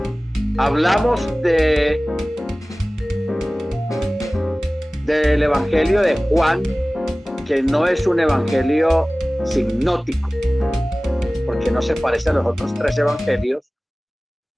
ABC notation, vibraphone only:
X:1
M:4/4
L:1/8
Q:"Swing" 1/4=196
K:Bbdor
V:1 name="Vibraphone"
z3 B2 f e d | c B2 B4 z | z3 B4- B | f d2 c4 z |
z3 B2 f e d | c B2 c3 z2 | z3 B4 f- | f d2 c4 z |
z3 B2 f2 d | c B2 B4 z | z3 e4- e |]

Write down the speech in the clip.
hablamos de del evangelio de Juan, que no es un evangelio signótico, porque no se parece a los otros tres evangelios.